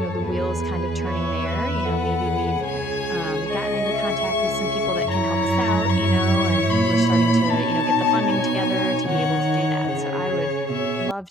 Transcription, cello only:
0, 0, Header, 1, 2, 480
1, 0, Start_track
1, 0, Key_signature, 4, "major"
1, 0, Tempo, 798935
1, 152, Time_signature, 3, 2, 24, 8
1, 1589, Tempo, 836820
1, 2549, Tempo, 793651
1, 5909, Tempo, 829876
1, 6623, End_track
2, 0, Start_track
2, 0, Title_t, "Cello"
2, 0, Program_c, 0, 42
2, 0, Note_on_c, 0, 42, 43
2, 126, Note_off_c, 0, 42, 0
2, 147, Note_on_c, 0, 40, 44
2, 1563, Note_off_c, 0, 40, 0
2, 1585, Note_on_c, 0, 37, 49
2, 2999, Note_off_c, 0, 37, 0
2, 3024, Note_on_c, 0, 42, 58
2, 3994, Note_on_c, 0, 46, 54
2, 4003, Note_off_c, 0, 42, 0
2, 4464, Note_off_c, 0, 46, 0
2, 4468, Note_on_c, 0, 47, 59
2, 5435, Note_on_c, 0, 51, 53
2, 5444, Note_off_c, 0, 47, 0
2, 5909, Note_off_c, 0, 51, 0
2, 5913, Note_on_c, 0, 49, 55
2, 6387, Note_on_c, 0, 47, 46
2, 6396, Note_off_c, 0, 49, 0
2, 6623, Note_off_c, 0, 47, 0
2, 6623, End_track
0, 0, End_of_file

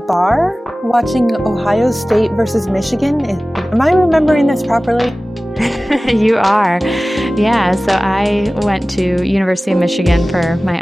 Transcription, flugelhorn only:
0, 0, Header, 1, 2, 480
1, 0, Start_track
1, 0, Key_signature, -4, "minor"
1, 0, Tempo, 722892
1, 921, Time_signature, 4, 2, 24, 8
1, 7121, End_track
2, 0, Start_track
2, 0, Title_t, "Flugelhorn"
2, 0, Program_c, 0, 56
2, 0, Note_on_c, 0, 68, 97
2, 185, Note_off_c, 0, 68, 0
2, 198, Note_on_c, 0, 70, 96
2, 422, Note_off_c, 0, 70, 0
2, 439, Note_on_c, 0, 72, 107
2, 663, Note_off_c, 0, 72, 0
2, 676, Note_on_c, 0, 72, 112
2, 1155, Note_on_c, 0, 70, 102
2, 1165, Note_off_c, 0, 72, 0
2, 1634, Note_on_c, 0, 68, 96
2, 1644, Note_off_c, 0, 70, 0
2, 1876, Note_on_c, 0, 67, 88
2, 1886, Note_off_c, 0, 68, 0
2, 2112, Note_off_c, 0, 67, 0
2, 2116, Note_on_c, 0, 65, 83
2, 2572, Note_off_c, 0, 65, 0
2, 3564, Note_on_c, 0, 67, 103
2, 4042, Note_on_c, 0, 70, 96
2, 4052, Note_off_c, 0, 67, 0
2, 4277, Note_off_c, 0, 70, 0
2, 4281, Note_on_c, 0, 72, 100
2, 4387, Note_off_c, 0, 72, 0
2, 4521, Note_on_c, 0, 72, 110
2, 4999, Note_on_c, 0, 70, 103
2, 5009, Note_off_c, 0, 72, 0
2, 5960, Note_off_c, 0, 70, 0
2, 7121, End_track
0, 0, End_of_file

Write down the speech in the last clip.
bar watching Ohio State versus Michigan. Am I remembering this properly? you are. Yeah. So I went to University of Michigan for my